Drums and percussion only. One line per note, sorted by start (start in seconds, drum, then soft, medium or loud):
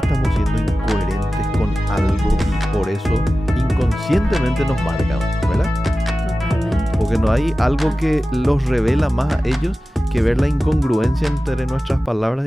0.03 kick loud
0.03 closed hi-hat medium
0.15 closed hi-hat medium
0.25 kick loud
0.25 closed hi-hat medium
0.36 kick loud
0.36 closed hi-hat soft
0.46 closed hi-hat medium
0.58 closed hi-hat medium
0.68 kick loud
0.68 closed hi-hat medium
0.89 clap loud
0.89 closed hi-hat medium
1.01 closed hi-hat medium
1.11 closed hi-hat medium
1.22 closed hi-hat medium
1.33 closed hi-hat medium
1.44 closed hi-hat medium
1.54 kick medium
1.54 closed hi-hat medium
1.76 closed hi-hat medium
1.87 closed hi-hat medium
1.97 kick loud
1.97 closed hi-hat medium
2.09 kick loud
2.09 closed hi-hat soft
2.19 closed hi-hat medium
2.30 closed hi-hat medium
2.40 kick loud
2.40 clap loud
2.40 open hi-hat medium
2.62 clap loud
2.62 closed hi-hat medium
2.73 closed hi-hat medium
2.83 closed hi-hat medium
2.95 closed hi-hat medium
3.05 kick medium
3.05 closed hi-hat medium
3.16 closed hi-hat medium
3.27 kick loud
3.27 closed hi-hat medium
3.48 kick loud
3.48 closed hi-hat medium
3.60 closed hi-hat medium
3.70 kick loud
3.70 closed hi-hat medium
3.81 kick loud
3.81 closed hi-hat soft
3.91 closed hi-hat medium
4.03 closed hi-hat medium
4.13 kick loud
4.13 closed hi-hat medium
4.35 clap loud
4.35 closed hi-hat medium
4.46 closed hi-hat medium
4.56 closed hi-hat medium
4.68 closed hi-hat medium
4.78 closed hi-hat medium
4.89 closed hi-hat medium
4.99 kick loud
4.99 closed hi-hat medium
5.21 closed hi-hat medium
5.33 closed hi-hat medium
5.43 kick loud
5.43 closed hi-hat medium
5.54 kick loud
5.54 closed hi-hat soft
5.64 closed hi-hat medium
5.75 closed hi-hat medium
5.86 kick loud
5.86 clap loud
5.86 closed hi-hat medium
5.86 open hi-hat medium
5.93 closed hi-hat medium
6.00 closed hi-hat medium
6.07 clap loud
6.07 closed hi-hat medium
6.19 closed hi-hat soft
6.29 closed hi-hat medium
6.40 closed hi-hat medium
6.51 kick loud
6.51 closed hi-hat medium
6.62 closed hi-hat medium
6.72 kick loud
6.72 closed hi-hat soft
6.79 closed hi-hat soft
6.86 closed hi-hat medium
6.94 kick loud
6.94 closed hi-hat medium
7.01 closed hi-hat medium
7.05 closed hi-hat medium
7.08 closed hi-hat medium
7.15 kick medium
7.15 closed hi-hat medium
7.27 kick loud
7.27 closed hi-hat soft
7.37 closed hi-hat medium
7.48 closed hi-hat medium
7.58 kick loud
7.58 closed hi-hat medium
7.80 clap loud
7.80 closed hi-hat medium
7.91 closed hi-hat soft
8.01 closed hi-hat medium
8.13 closed hi-hat medium
8.23 closed hi-hat medium
8.34 closed hi-hat medium
8.45 kick medium
8.45 closed hi-hat medium
8.66 closed hi-hat medium
8.78 closed hi-hat medium
8.88 kick loud
8.88 closed hi-hat medium
8.99 kick loud
8.99 closed hi-hat soft
9.09 closed hi-hat medium
9.21 closed hi-hat medium
9.31 kick loud
9.31 clap medium
9.31 closed hi-hat medium
9.53 clap loud
9.53 closed hi-hat medium
9.64 closed hi-hat soft
9.74 closed hi-hat medium
9.86 closed hi-hat medium
9.96 kick medium
9.96 closed hi-hat medium
10.07 closed hi-hat medium
10.17 kick medium
10.17 closed hi-hat medium
10.39 kick loud
10.39 closed hi-hat medium
10.50 closed hi-hat medium
10.60 kick loud
10.60 closed hi-hat medium
10.72 kick loud
10.72 closed hi-hat soft
10.82 closed hi-hat medium
10.93 closed hi-hat medium
11.04 kick loud
11.04 closed hi-hat medium
11.25 clap loud
11.25 closed hi-hat medium
11.37 closed hi-hat soft
11.47 closed hi-hat medium
11.58 closed hi-hat medium
11.69 closed hi-hat medium
11.79 closed hi-hat medium
11.90 kick medium
11.90 closed hi-hat medium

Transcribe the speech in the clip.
estamos siendo incoherentes con algo y por eso inconscientemente nos marcan? ¿Verdad? Totalmente. Porque no hay algo ah. que los revela más a ellos que ver la incongruencia entre nuestras palabras